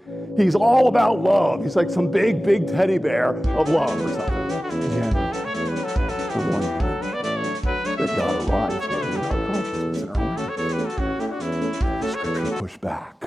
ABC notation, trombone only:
X:1
M:2/4
L:1/8
Q:"Swing 16ths" 1/4=143
K:Amix
V:1 name="Trombone" clef=bass
E, E, E, E, | E, E, E, E, | E, E, E, E, | E, E, E, E, |
z E, z E, | z E, z E, | z E, z E, | z E, z E, |
z F, z F, | z F, z F, | z G, z G, | z A, z A, |
z A, z A, | z A, z A, | z A, z A, |]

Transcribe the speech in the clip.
he's all about love. He's like some big, big teddy bear of love or something. That's generally the one dimension that God arrives in in our consciousness, in our awareness. But the scriptures push back.